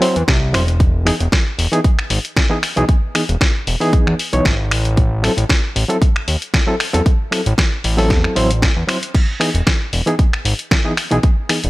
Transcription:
0.01 F#3 C4 E4 C5, open hi-hat
0.16 E2, closed hi-hat
0.28 C2, kick, snare, closed hi-hat
0.53 E1 F#3 C4 E4 C5, finger snap, open hi-hat
0.68 closed hi-hat
0.80 kick, closed hi-hat
1.05 E3 B3 D#4 G#4, finger snap, open hi-hat
1.20 E1, closed hi-hat
1.32 kick, snare, closed hi-hat
1.59 E1, open hi-hat
1.71 E3 B3 D#4 G#4, closed hi-hat
1.84 kick, closed hi-hat
1.99 finger snap
2.10 G#1, open hi-hat
2.25 closed hi-hat
2.37 kick, snare, closed hi-hat
2.50 E3 B3 D#4 G#4
2.63 finger snap, open hi-hat
2.76 B1 E3 B3 D#4 G#4, closed hi-hat
2.89 kick, closed hi-hat
3.15 E3 B3 D#4 G#4, finger snap, open hi-hat
3.29 E1, closed hi-hat
3.41 kick, snare, closed hi-hat
3.67 E1, open hi-hat
3.80 E3 B3 D#4 G#4, open hi-hat
3.93 kick, closed hi-hat
4.07 E2, finger snap
4.19 open hi-hat
4.32 B1 E3 B3 D#4 C#5, closed hi-hat
4.45 G#1, kick, snare, closed hi-hat
4.71 A1, finger snap, open hi-hat
4.85 closed hi-hat
4.97 kick, closed hi-hat
5.22 F#3 C4 E4 A4, finger snap, open hi-hat
5.37 A1, closed hi-hat
5.50 kick, snare, closed hi-hat
5.76 A1, open hi-hat
5.88 F#3 C4 E4 A4, closed hi-hat
6.02 kick, closed hi-hat
6.16 finger snap
6.28 D#2, open hi-hat
6.42 closed hi-hat
6.54 kick, snare, closed hi-hat
6.67 F#3 C4 E4 A4
6.80 finger snap, open hi-hat
6.93 E2 F#3 C4 E4 A4, closed hi-hat
7.06 kick, closed hi-hat
7.31 F#3 C4 E4 A4, finger snap, open hi-hat
7.46 A1, closed hi-hat
7.58 kick, snare, closed hi-hat
7.84 A1, open hi-hat
7.97 F#3 C4 E4 A4, open hi-hat
8.10 E2, kick, snare, closed hi-hat
8.24 finger snap
8.36 A1 F#3 C4 E4 C5, open hi-hat
8.51 closed hi-hat
8.62 kick, snare, closed hi-hat
8.77 E2
8.88 F#3 C4 E4 C5, finger snap, open hi-hat
9.03 closed hi-hat
9.15 kick, closed hi-hat, crash
9.40 E3 B3 D#4 G#4, finger snap, open hi-hat
9.54 E1, closed hi-hat
9.67 kick, snare, closed hi-hat
9.93 E1, open hi-hat
10.06 E3 B3 D#4 G#4, closed hi-hat
10.19 kick, closed hi-hat
10.33 finger snap
10.45 G#1, open hi-hat
10.59 closed hi-hat
10.71 kick, snare, closed hi-hat
10.85 E3 B3 D#4 G#4
10.97 finger snap, open hi-hat
11.11 B1 E3 B3 D#4 G#4, closed hi-hat
11.23 kick, closed hi-hat
11.49 E3 B3 D#4 G#4, finger snap, open hi-hat
11.64 E1, closed hi-hat

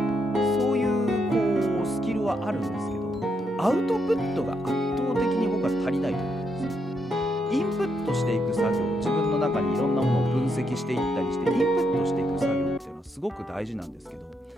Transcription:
Already playing: C#3 G#3 C#4 E4 G#4
0.34 G#2 G#4
0.83 G#3
1.08 F#4
1.30 C#3 E4
1.56 C#4
1.78 G#3
2.27 G#2 C#4
2.52 C#4
2.74 G#3
3.22 F#3 A#4
3.47 A#4
3.70 C#4 F#4
4.18 C#3 F#4
4.44 C#4
4.67 C#4 G#4
4.92 F#4
5.15 F#3 A#4
5.40 F#4
5.64 C#4
6.12 C#3 F#4
6.63 C#4
6.87 F#4
7.11 E3 G#4
7.59 G#3
7.84 E4
8.08 B2 B4
8.56 G#3 A#4
8.81 E4
9.05 E3 G#4
9.43 E4
9.53 G#3 F#4
9.78 B3
10.01 B2 G#4
10.25 E4
10.49 D#3
10.72 E3
10.96 F#3 C#4 F#4 G#4
11.22 F#4
11.46 C#4 A#4
11.51 G#4
11.60 A#4
11.93 C#3 F#4
12.17 F#4
12.41 C#4 C#5
12.66 F#4

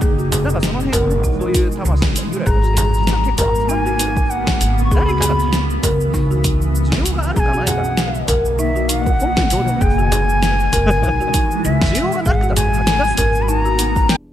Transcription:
Already playing: B2
0.01 F#1 E3 G#3 G#4, kick, cabasa
0.19 F#4, cabasa
0.32 G#4, open hi-hat, frame drum, cabasa
0.49 cabasa
0.63 snare, cabasa
0.80 cabasa
0.93 F#1 A#4, kick, open hi-hat, frame drum, cabasa
1.10 cabasa
1.24 B1 D#4, kick, cabasa
1.41 F#4, cabasa
1.54 D#4, kick, open hi-hat, cabasa
1.72 cabasa
1.85 C#2, cabasa
2.02 kick, snare, cabasa
2.16 open hi-hat, cabasa
2.33 cabasa
2.46 G#1 C#3 A#3 B3 F#4 G#4 A#5, kick, cabasa
2.63 F#4, cabasa
2.77 G#4, open hi-hat, frame drum, cabasa
2.94 cabasa
3.07 snare, cabasa
3.25 cabasa
3.38 G#1 A#4 A#5, kick, open hi-hat, frame drum, cabasa
3.55 cabasa
3.69 D#4 G#5, cabasa
3.86 F#4, cabasa
3.99 D#4, open hi-hat, cabasa
4.17 kick, cabasa
4.30 F#5, cabasa
4.47 kick, snare, cabasa
4.61 G#1, open hi-hat, cabasa
4.78 cabasa
4.85 C#6
4.91 C#2 E3 G#4 B5 C#6, kick, cabasa
5.08 F#4, cabasa
5.21 G#4, open hi-hat, frame drum, cabasa
5.39 cabasa
5.53 snare, cabasa
5.70 cabasa
5.83 C#2 A#4, kick, open hi-hat, frame drum, cabasa
6.01 cabasa
6.14 C#2 D#4, kick, cabasa
6.31 F#4, cabasa
6.44 D#4, kick, open hi-hat, cabasa
6.62 cabasa
6.75 cabasa
6.92 kick, snare, cabasa
7.06 open hi-hat, cabasa
7.23 cabasa
7.36 B1 B2 D#3 A#3 G#4 G#5 A#5, kick, cabasa
7.54 F#4, cabasa
7.67 G#4 F#5, open hi-hat, frame drum, cabasa
7.84 cabasa
7.97 snare, cabasa
8.15 cabasa
8.28 B1 A#4, kick, open hi-hat, frame drum, cabasa
8.45 cabasa
8.58 D#4 E5, cabasa
8.76 F#4, cabasa
8.89 D#4 F5, open hi-hat, cabasa
9.01 F#5
9.06 kick, cabasa
9.20 cabasa
9.37 kick, snare, cabasa
9.50 B1, open hi-hat, cabasa
9.68 cabasa
9.81 F#1 E3 G#3 G#4 G5, kick, cabasa
9.92 G#5
9.98 F#4, cabasa
10.12 G#4, open hi-hat, frame drum, cabasa
10.29 cabasa
10.43 snare, cabasa
10.60 cabasa
10.73 F#1 A#4, kick, open hi-hat, frame drum, cabasa
10.90 cabasa
11.03 B1 D#4, kick, cabasa
11.20 F#4, cabasa
11.34 D#4, kick, open hi-hat, cabasa
11.51 cabasa
11.65 C#2 E5, cabasa
11.82 F#1, kick, snare, frame drum, cabasa
11.95 open hi-hat, cabasa
12.12 cabasa
12.26 G#1 C#3 A#3 B3 F#4 G#4 F#5, kick, cabasa
12.43 F#4, cabasa
12.56 G#4 G#5, open hi-hat, frame drum, cabasa
12.74 cabasa
12.87 snare, cabasa
13.04 cabasa
13.17 G#1 A#4, kick, open hi-hat, frame drum, cabasa
13.35 cabasa
13.42 B5
13.48 D#4 A5, cabasa
13.59 A#5
13.65 F#4, cabasa
13.79 D#4, open hi-hat, cabasa
13.96 kick, cabasa
14.09 G#5, snare, cabasa

